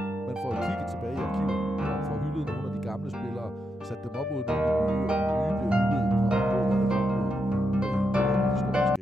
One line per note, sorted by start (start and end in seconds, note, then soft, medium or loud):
0.00 0.58 G2 medium
0.00 0.57 G3 soft
0.00 0.55 D4 soft
0.00 0.59 A#4 soft
0.00 1.19 D5 medium
0.00 0.55 F5 medium
0.00 0.34 G5 medium
0.00 0.64 A5 medium
0.36 0.58 G5 medium
0.51 1.20 F2 medium
0.51 1.20 A3 soft
0.56 1.20 D4 soft
0.56 0.62 F4 soft
0.61 1.49 F5 medium
1.15 1.84 D#2 medium
1.15 1.84 G3 soft
1.15 1.84 C4 soft
1.15 1.23 G4 soft
1.48 1.83 C5 medium
1.78 2.50 D2 medium
1.78 2.50 A3 soft
1.82 3.79 D4 soft
1.82 1.86 F#4 soft
1.82 2.46 A4 medium
2.47 4.48 G2 soft
2.47 4.48 A4 medium
3.13 6.70 A#3 soft
3.13 3.80 G4 soft
3.80 4.49 D4 soft
3.80 4.48 G4 soft
4.14 4.49 D5 medium
4.48 6.34 D#2 medium
4.48 5.08 G4 medium
4.48 5.09 A#4 medium
4.48 5.08 D#5 medium
4.67 5.48 G3 soft
4.88 5.27 D#4 soft
5.08 6.90 G4 medium
5.08 6.31 A#4 medium
5.08 6.29 D#5 medium
5.08 8.16 G5 medium
5.28 6.90 D#4 soft
5.49 5.90 G3 soft
5.71 6.09 A#2 soft
5.71 6.74 F5 medium
5.91 6.49 G3 soft
6.11 6.33 A#2 soft
6.31 8.13 C2 medium
6.31 8.17 A#4 medium
6.31 6.89 C5 medium
6.31 8.16 D#5 medium
6.50 7.29 G3 soft
6.71 7.08 A#3 soft
6.90 8.96 C4 soft
6.90 8.16 D#4 medium
6.90 8.16 G4 medium
6.90 7.81 C5 medium
7.09 8.15 A#3 soft
7.30 7.72 G3 soft
7.51 7.92 G2 soft
7.73 8.16 G3 soft
7.82 8.73 C5 medium
7.93 8.16 G2 soft
8.14 8.96 C2 medium
8.14 8.96 F#4 medium
8.14 8.96 A4 medium
8.14 8.74 D5 medium
8.34 8.96 F#3 soft
8.55 8.93 A3 medium
8.73 8.96 D4 medium
8.73 8.96 C5 medium
8.73 8.96 D5 medium
8.73 8.96 F#5 medium